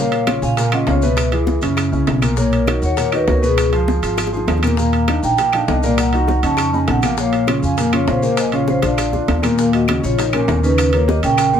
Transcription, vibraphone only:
0.00 0.40 C#5 medium
0.44 0.74 F5 medium
0.74 0.80 D#5 medium
0.89 0.96 C#5 medium
1.04 1.31 B4 medium
2.39 2.85 A#4 medium
2.85 3.15 C#5 medium
3.15 3.29 B4 medium
3.30 3.44 A#4 medium
3.45 3.72 G#4 medium
4.79 5.25 F5 medium
5.24 5.54 G5 medium
5.54 5.67 F5 medium
5.69 5.84 D#5 medium
5.84 5.99 D5 medium
5.99 6.45 F#5 medium
6.45 6.75 A5 medium
6.75 6.81 G#5 medium
6.90 7.05 F#5 medium
7.05 7.11 F5 medium
7.20 7.47 C#5 medium
7.65 7.95 F5 medium
7.95 8.08 C#5 medium
8.10 8.40 C5 medium
8.39 8.53 D#5 medium
8.55 8.69 C#5 medium
8.70 8.84 C5 medium
8.85 9.40 D5 medium
9.59 9.74 F5 medium
9.74 10.02 D#5 medium
10.05 10.32 C#5 medium
10.35 10.65 A#4 medium
10.64 10.94 B4 medium
10.94 11.09 C#5 medium
11.09 11.24 D#5 loud
11.24 11.59 G5 medium

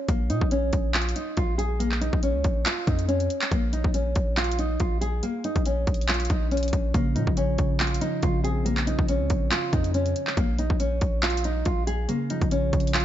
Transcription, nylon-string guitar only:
0.09 0.28 A#3 medium
0.30 0.50 D#4 medium
0.52 0.92 C#4 medium
0.94 1.14 F4 medium
1.16 1.35 D#4 medium
1.37 1.57 F4 medium
1.58 1.78 G#4 medium
1.79 1.99 A#3 medium
2.01 2.21 D#4 medium
2.23 2.63 C#4 medium
2.66 2.85 F4 medium
2.87 3.07 D#4 medium
3.08 3.49 C#4 medium
3.52 3.71 A#3 medium
3.73 3.93 D#4 medium
3.94 4.34 C#4 medium
4.37 4.57 F4 loud
4.59 4.78 D#4 medium
4.80 5.00 F4 medium
5.01 5.21 G#4 medium
5.23 5.42 A#3 medium
5.44 5.64 D#4 medium
5.66 6.06 C#4 medium
6.09 6.28 F4 medium
6.30 6.50 D#4 medium
6.51 6.92 C#4 medium
6.94 7.14 A#3 medium
7.15 7.35 D#4 medium
7.37 7.77 C#4 medium
7.80 8.00 F4 medium
8.01 8.21 D#4 medium
8.23 8.42 F4 medium
8.44 8.64 G#4 medium
8.65 8.85 A#3 medium
8.87 9.07 D#4 medium
9.09 9.49 C#4 medium
9.51 9.71 F4 medium
9.73 9.92 D#4 medium
9.94 10.35 C#4 medium
10.38 10.57 A#3 medium
10.59 10.78 D#4 medium
10.80 11.20 C#4 medium
11.23 11.42 F4 medium
11.45 11.64 D#4 medium
11.66 11.85 F4 medium
11.87 12.07 G#4 medium
12.09 12.28 A#3 medium
12.30 12.50 D#4 medium
12.52 12.92 C#4 medium
12.95 13.05 F4 medium

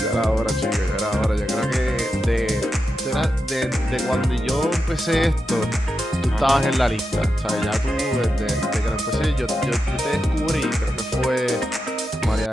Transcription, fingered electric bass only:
0.13 0.20 A#2 medium
0.24 0.32 C#2 medium
0.49 0.58 C#2 medium
0.88 0.98 C#2 medium
0.99 muted fingered electric bass stroke soft
1.13 1.42 C#2 medium
1.63 1.70 C#3 medium
1.88 1.98 C2 medium
1.99 muted fingered electric bass stroke soft
2.13 2.20 G2 medium
2.24 2.32 C2 medium
2.49 2.58 C2 medium
2.88 2.98 C2 medium
2.99 muted fingered electric bass stroke soft
3.12 3.42 C2 medium
3.63 3.70 C3 medium
3.88 3.98 A#2 medium
3.99 muted fingered electric bass stroke soft
4.13 4.20 G2 medium
4.24 4.32 A#1 medium
4.49 4.58 A#1 medium
4.88 4.98 A#1 medium
5.13 5.42 A#1 medium
5.63 5.70 A#2 medium
5.88 5.98 G#1 medium
5.99 muted fingered electric bass stroke soft
6.13 6.20 F2 medium
6.24 6.32 G#1 medium
6.49 6.57 G#1 medium
6.88 6.98 G#1 medium
6.99 muted fingered electric bass stroke soft
7.13 7.42 G#1 medium
7.63 7.70 G#2 medium
7.87 7.98 C#2 medium
7.98 muted fingered electric bass stroke soft
8.12 8.19 A#2 medium
8.24 8.32 C#2 medium
8.48 8.57 C#2 medium
8.87 8.98 C#2 medium
8.98 muted fingered electric bass stroke soft
9.12 9.42 C#2 medium
9.62 9.69 C#3 medium
9.87 9.98 C2 medium
9.99 muted fingered electric bass stroke soft
10.13 10.20 G2 medium
10.24 10.32 C2 loud
10.49 10.57 C2 medium
10.87 10.98 C2 medium
10.99 muted fingered electric bass stroke soft
11.12 11.24 C2 medium
12.24 12.32 A#1 loud

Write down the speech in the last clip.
ya era hora, chicos, ya era hora. Yo creo que de, tú eras- de, de cuando yo empecé esto, tú estabas en la lista. O sea, ya tú, desde, desde que lo empecé, yo, yo, yo te descubrí, creo que fue María